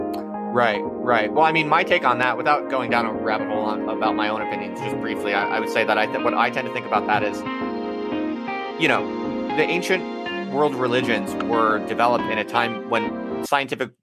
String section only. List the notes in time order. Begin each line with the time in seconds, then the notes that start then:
Already playing: G#3 F4 A#4 D#5 G5
1.87 C#4
6.19 C4
6.68 G#4
8.03 F5
10.26 C#4
10.57 G4
11.19 D#5
12.29 C4
13.23 A#4 E5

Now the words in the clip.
Right, right. Well, I mean, my take on that, without going down a rabbit hole on, about my own opinions, just briefly, I, I would say that I th- what I tend to think about that is you know, the ancient world religions were developed in a time when scientific